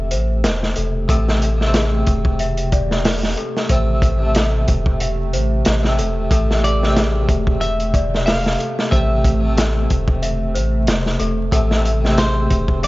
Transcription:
Already playing: E1 C3 A3 A4 C5 E5
0.11 A1 C5, closed hi-hat
0.44 E1, snare, closed hi-hat
0.63 snare
0.76 E1 A4, closed hi-hat
1.08 A1 C3 A3 A4, kick, closed hi-hat
1.28 snare
1.42 closed hi-hat
1.57 C3
1.61 A3, snare
1.65 C4
1.74 G#4, snare, closed hi-hat
2.07 E1, kick, closed hi-hat
2.25 kick
2.39 E5, closed hi-hat
2.57 closed hi-hat
2.72 D5, kick, closed hi-hat
2.91 snare
3.05 A4, snare, open hi-hat
3.23 snare
3.37 A4, closed hi-hat
3.57 snare
3.69 A1 C3 A3 C5, kick, closed hi-hat
3.73 C4
4.02 kick, closed hi-hat
4.18 C3
4.22 A3
4.35 A4, snare, closed hi-hat
4.68 E1, kick, closed hi-hat
4.86 kick
5.00 E5, closed hi-hat
5.33 A1 C5, closed hi-hat
5.65 A1, snare, closed hi-hat
5.83 C3 A3, snare
5.99 E1 A4, closed hi-hat
6.30 A1 C3 A3 A4, kick, closed hi-hat
6.51 snare
6.64 D5, closed hi-hat
6.79 C3
6.83 A3, snare
6.87 C4
6.96 G#4, snare, closed hi-hat
7.29 E1, kick, closed hi-hat
7.47 kick
7.61 E5, closed hi-hat
7.80 closed hi-hat
7.94 D5, kick, closed hi-hat
8.14 snare
8.26 A4 F5, snare, open hi-hat
8.46 snare
8.59 A4, closed hi-hat
8.79 snare
8.91 A1 C3 A3 C5 E5, kick, closed hi-hat
8.95 C4
9.25 kick, closed hi-hat
9.40 C3
9.44 A3
9.57 A4, snare, closed hi-hat
9.90 E1, kick, closed hi-hat
10.08 kick
10.22 E5, closed hi-hat
10.54 A1 C5, closed hi-hat
10.87 E1, snare, closed hi-hat
11.06 snare
11.20 E1 A4, closed hi-hat
11.52 A1 C3 A3 D4 A4, kick, closed hi-hat
11.71 snare
11.85 closed hi-hat
12.01 C3 A3
12.05 C4, snare
12.18 G#4 C5, snare, closed hi-hat
12.50 E1, kick, closed hi-hat
12.68 kick
12.83 D5 E5, closed hi-hat

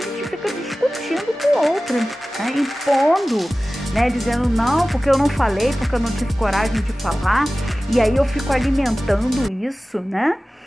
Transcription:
Already playing: G2 G3 A#3 D4 G4 A#4 D5, riser
0.02 G3 A#3 D4 A#4 D5, clap, open hi-hat
0.25 kick, clap
0.37 G3 A#3 D4 A#4 F5
0.48 G2 A#3 D4 G4 A#4 C5, clap, open hi-hat
0.72 G3 A#3 D4 A#4 D5 G5, kick, clap
0.94 G2 A#3 D4 G4 A#4, clap, open hi-hat
1.18 G3 A#3 D4 A#4 D5, kick, clap
1.41 clap, open hi-hat
1.53 G3 A#3 D4 A#4 D5
1.63 G2 G3 A#3 D4 G4 A#4 D5 F5, kick, clap
1.76 clap
1.88 G3 A#3 D4 A#4 D5, clap, open hi-hat
2.00 clap
2.11 kick, clap
2.23 G3 A#3 D4 A#4 F5, clap
2.34 G2 A#3 D4 G4 A#4 G5, clap, open hi-hat
2.46 clap
2.58 G3 A#3 D4 A#4 G5, kick, clap
2.63 clap
2.69 clap
2.75 clap
2.81 clap, open hi-hat
2.87 clap
2.93 clap
2.98 clap
3.16 snare
3.28 snare
3.39 snare
3.51 G1 G3 A#3 D4 A#4 D5, kick, crash, impact, shaker
3.63 shaker
3.74 G1 G3 A#3 D4 A#4 D5, open hi-hat
3.86 shaker
3.97 kick, clap, shaker
4.09 G1 G3 A#3 D4 A#4 F5, shaker
4.20 open hi-hat
4.33 shaker
4.44 G1 G3 A#3 D4 A#4 G5, kick, shaker
4.56 shaker
4.67 cross-stick, open hi-hat
4.79 cross-stick, shaker
4.90 G1 G3 A#3 D4 A#4 D5, kick, clap, shaker
5.02 shaker
5.13 open hi-hat
5.25 G1 G3 A#3 D4 A#4 D5, shaker
5.37 G1, kick, shaker
5.49 shaker
5.60 G1 G3 A#3 D4 A#4 D5, open hi-hat
5.72 clap, shaker
5.83 kick, clap, shaker
5.95 G1 G3 A#3 D4 A#4 F5, shaker
6.06 open hi-hat
6.18 cross-stick, shaker
6.30 G1 G3 A#3 D4 A#4 G5, kick, shaker
6.42 shaker
6.53 open hi-hat
6.65 shaker
6.76 G1 G3 A#3 D4 D5, kick, cross-stick, clap, shaker
6.88 shaker
7.00 open hi-hat
7.11 G1 G3 A#3 D4 A#4 D5, shaker
7.23 G1 G3 A#3 D4 A#4 D5, kick, shaker
7.35 shaker
7.46 G1 G3 A#3 D4 A#4 D5, open hi-hat
7.58 shaker
7.69 kick, clap, shaker
7.81 G1 G3 A#3 D4 A#4 F5, shaker
7.93 open hi-hat
8.05 shaker
8.16 G1 G3 A#3 D4 A#4 G5, kick, shaker
8.28 shaker
8.39 cross-stick, open hi-hat
8.51 cross-stick, shaker
8.62 G1 A#3 D4 A#4, kick, clap, shaker
8.75 shaker
8.86 open hi-hat
8.97 G1 G3 A#3 D4 A#4 D5, shaker
9.09 G1 G3 A#3 D4 A#4 D5, kick, shaker
9.21 shaker
9.32 G1 G3 A#3 D4 A#4 D5, open hi-hat
9.44 clap, shaker

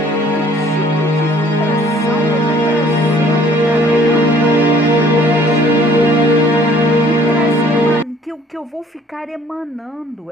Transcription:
Already playing: D#3 G#3 C#4 F#4 A#4
1.65 A#3
2.03 F4
2.35 D4

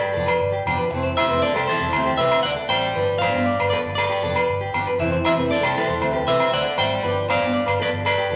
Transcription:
Already playing: B4 D5
0.01 G4
0.14 F1 F3 B3 A4
0.18 D4
0.26 B4, low agogo
0.40 G1
0.52 G4
0.65 F1 F3 B3 D4, low agogo
0.78 B4
0.91 F1 E3 A3 C4, muted clean electric guitar stroke
1.03 C5
1.17 E3 A3 C4 C5 E5, low agogo
1.29 F1 C4 B4
1.34 A3
1.42 A4 D5
1.54 C2 G4 A4 C5, low agogo
1.68 E3 A3 A4 C5
1.72 C4
1.80 E1 A4
1.93 D2 F#3 A3 C4, low agogo
2.06 G4
2.17 C2 F#3 A3 B4 C5 E5
2.23 C4
2.31 low agogo
2.43 D2 D5 F#5
2.56 A4
2.69 A1 F#3 A3 C4 C5 D5 G5, low agogo
2.95 G1 F3 D4 B4, muted steel-string acoustic guitar stroke
3.18 F3 B3 C5 D5 F5, low agogo
3.23 D4
3.33 G2 B3 D4
3.46 D5
3.60 G1 B4, low agogo
3.70 F3 B3 D4 A4 B4 D5
3.85 G1
3.95 A4 B4 D5, low agogo
4.10 G4
4.22 F1 F3 B3 D4 A4
4.36 B4, low agogo
4.49 G1
4.61 G4
4.73 G1 F3 B3 D4, low agogo
4.87 B4
4.99 F1 E3 A3 C4 E5
5.12 C5
5.24 E3 A3 C4 C5 E5, low agogo
5.36 F1 A3 C4 B4
5.50 A4 D5
5.63 C2 G4 A4 C5, low agogo
5.74 E3 A3 C4 A4 C5
5.88 E1 A4
6.00 D2 F#3 A3 C4, low agogo
6.13 G4 B4
6.26 C2 F#3 A3 C4 B4 C5 E5
6.40 low agogo
6.52 D2 C5 D5 F#5
6.65 A4
6.76 G#1 F#3 A3 C4 C5 D5 G5, low agogo
7.03 G1 F3 B3 D4 B4
7.28 F3 B3 D4 C5 D5 F5, low agogo
7.40 G2 B3 D4
7.53 D5
7.66 G1 B4, low agogo
7.79 F3 B3 D4 A4 B4 D5
7.93 G1
8.05 A4 B4 D5, low agogo
8.18 G4
8.30 F1 F3 A4

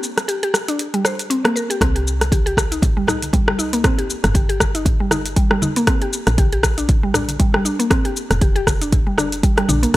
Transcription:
0.03 shaker
0.18 cross-stick, closed hi-hat, shaker
0.28 G4, closed hi-hat, shaker
0.43 G4, closed hi-hat
0.54 cross-stick, shaker
0.68 D4, closed hi-hat, shaker
0.79 closed hi-hat, shaker
0.94 G3, closed hi-hat
1.05 C5, cross-stick, shaker
1.19 closed hi-hat, shaker
1.30 C4, closed hi-hat, shaker
1.45 A#3, cross-stick, closed hi-hat
1.56 A#4, shaker
1.70 G4, closed hi-hat, shaker
1.81 C2 C4, kick, cross-stick, closed hi-hat, muted conga, shaker
1.96 G4, closed hi-hat
2.07 shaker
2.21 cross-stick, closed hi-hat, muted conga, shaker
2.32 G4, kick, closed hi-hat, high conga, shaker
2.46 G4, closed hi-hat
2.57 kick, cross-stick, muted conga, high conga, shaker
2.72 D#4, closed hi-hat, shaker
2.82 kick, closed hi-hat, high conga, low conga, shaker
2.97 G3, muted conga
3.07 D#4, cross-stick, low conga, shaker
3.22 closed hi-hat, high conga, shaker
3.33 G3, kick, closed hi-hat, low conga, shaker
3.48 G3, cross-stick, muted conga
3.59 D#4, shaker
3.73 A#3, closed hi-hat, shaker
3.84 C4, kick, cross-stick, closed hi-hat, muted conga, low conga, shaker
3.98 G4, closed hi-hat
4.10 shaker
4.24 G1, cross-stick, closed hi-hat, muted conga, low conga, shaker
4.34 G4, kick, closed hi-hat, high conga, shaker
4.49 G4, closed hi-hat
4.60 kick, cross-stick, muted conga, high conga, shaker
4.75 D#4, closed hi-hat, shaker
4.85 kick, closed hi-hat, low conga, shaker
5.00 G3, muted conga
5.11 D#4, cross-stick, high conga, shaker
5.26 closed hi-hat, shaker
5.36 G3, kick, closed hi-hat, shaker
5.51 G3, cross-stick, muted conga
5.62 D#4, high conga, shaker
5.76 A#3, closed hi-hat, shaker
5.87 C4, kick, cross-stick, closed hi-hat, muted conga, shaker
6.02 G4, closed hi-hat
6.13 shaker
6.27 A#1, cross-stick, closed hi-hat, muted conga, shaker
6.38 G4, kick, closed hi-hat, high conga, shaker
6.53 G4, closed hi-hat
6.63 kick, cross-stick, muted conga, high conga, shaker
6.78 D4, closed hi-hat, shaker
6.89 kick, closed hi-hat, high conga, low conga, shaker
7.03 G3, muted conga
7.14 D4, cross-stick, low conga, shaker
7.28 closed hi-hat, high conga, shaker
7.39 G3, kick, closed hi-hat, low conga, shaker
7.54 G3, cross-stick, muted conga
7.65 D4, shaker
7.79 A#3, closed hi-hat, shaker
7.90 C4, kick, cross-stick, closed hi-hat, muted conga, low conga, shaker
8.05 G4, closed hi-hat
8.17 shaker
8.30 F1, cross-stick, closed hi-hat, muted conga, low conga, shaker
8.41 G4, kick, closed hi-hat, high conga, shaker
8.56 G4, closed hi-hat
8.67 kick, cross-stick, muted conga, high conga, shaker
8.81 D4, closed hi-hat, shaker
8.92 kick, closed hi-hat, high conga, low conga, shaker
9.07 G3, muted conga
9.18 D4, cross-stick, high conga, shaker
9.32 closed hi-hat, shaker
9.43 G3, kick, closed hi-hat, shaker
9.57 G3, cross-stick, closed hi-hat, muted conga
9.69 A#1 D4, high conga, shaker
9.83 A#3, closed hi-hat, shaker

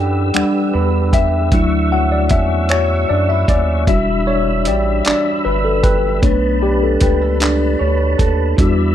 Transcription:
Already playing: F#2 E3 B3 D4 G4 A4 B4 F#5 E6
0.34 E2 G3 D4 F#5, finger snap, closed hi-hat
0.74 E2 B4
1.13 G4 E5, kick, closed hi-hat
1.52 D2 D3 F#3 A3 E4 E5 F#5 C#6, kick, closed hi-hat
1.92 F#3 F#5
2.12 D5
2.29 E2 C#4 E5, kick, closed hi-hat
2.69 F#3 C#5, finger snap, closed hi-hat
3.09 F#2 D4 D5
3.29 E4 E5
3.48 D#2 C#4 D5, kick, closed hi-hat
3.87 E1 E3 G3 D4 F#4 E5 B5 E6, kick, closed hi-hat
4.27 D4 C#5
4.65 A1 G4 D5, closed hi-hat
5.05 G1 D4 D5, clap, closed hi-hat
5.45 G1 B4
5.65 A4
5.83 G4 B4, kick, closed hi-hat
6.22 B1 A3 B3 D4 B4 C#5 A5 B5, kick, closed hi-hat
6.62 D4 G4
6.83 A4
7.01 C#2 G4 B4, kick, closed hi-hat
7.22 A4
7.40 D4, clap, closed hi-hat
7.79 D2 C#5
8.18 D#2 A4, kick, closed hi-hat
8.56 E2 E3 G3 D4 F#4 D5 E5 B5 E6, kick, closed hi-hat

